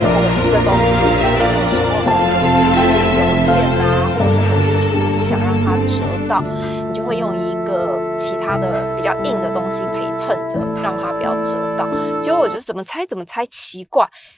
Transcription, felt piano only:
\new Staff \with { instrumentName = "Felt piano" } { \time 3/4 \key d \minor \tempo 4 = 86 << { d''4 bes''8. g''16 f''4 | a''4 g''4 f''4 | d''2 r4 | r2. |
r2. | r2. | } \\ { bes,,8 f,8 <f' bes'>8 d'8 <f' bes'>8 f,8 | f,8 c8 <f' a'>8 c'8 <f' a'>8 c8 | g,8 d8 <d' g'>8 bes8 <d' a'>8 d8 | d,4 f4 <a' e''>4 |
c,4 g4 <e' a'>4 | a,,4 a4 <d' a'>4 | } >> }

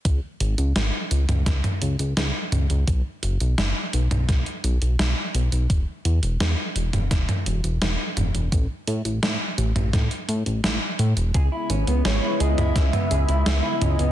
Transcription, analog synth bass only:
\new Staff \with { instrumentName = "Analog synth bass" } { \clef bass \time 4/4 \key cis \minor \tempo 4 = 85 cis,16 r16 gis,,16 cis,16 gis,,16 r16 cis,16 cis,16 cis,16 r16 cis,16 cis,16 cis,16 r16 cis,16 cis,16 | b,,16 r16 fis,,16 b,,16 fis,,16 r16 b,,16 b,,16 b,,16 r16 b,,16 b,,16 b,,16 r16 b,,16 b,,16 | e,,16 r16 e,16 e,,16 e,16 r16 e,,16 e,,16 e,,16 r16 e,,16 e,,16 e,,16 r16 e,,16 e,,16 | a,,16 r16 a,16 a,,16 a,16 r16 a,,16 a,,16 a,16 r16 a,16 a,,16 a,,16 r16 a,16 e,,16 |
cis,16 r16 gis,,16 cis,16 gis,,16 r16 cis,16 cis,16 cis,16 r16 cis,16 cis,16 cis,16 r16 cis,16 cis,16 | }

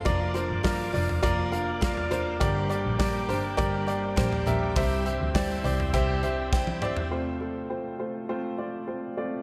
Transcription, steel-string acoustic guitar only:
\new Staff \with { instrumentName = "Steel-string acoustic guitar" } { \time 4/4 \key f \major \tempo 4 = 102 <f bes d' bes'>8 <bes d' bes'>8 <f bes d' bes'>8 <bes d' bes'>8 <f bes d' bes'>8 <bes d' bes'>8 <f bes d' bes'>8 <bes d' bes'>8 | <g, d g bes d' g'>8 <g bes d' g'>8 <g bes d' g'>8 <g bes d' g'>8 <g, d g bes d' g'>8 <g bes d' g'>8 <g bes d' g'>8 <g bes d' g'>8 | <c g c' e' g'>8 <c' e' g'>8 <g c' e' g'>8 <c' e' g'>8 <c g c' e' g'>8 <c' e' g'>8 <g c' e' g'>8 <c' e' g'>8 | r1 | }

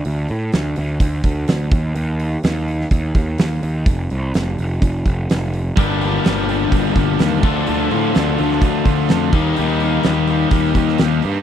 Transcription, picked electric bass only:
\new Staff \with { instrumentName = "Picked electric bass" } { \clef bass \time 4/4 \key d \phrygian \tempo 4 = 126 d,8 a,8 d,8 d,8 d,8 d,8 d,8 ees,8 | ees,4 ees,4 ees,8 ees,8 ees,8 ees,8 | f,,8 c,8 f,,8 f,,8 f,,8 f,,8 f,,4 | g,,4 g,,4 g,,8 g,,8 ees,8 d,8 |
d,8 a,8 d,8 d,8 d,8 d,8 f,8 ees,8 | ees,4 ees,4 ees,8 ees,8 ees,8 g,8 | }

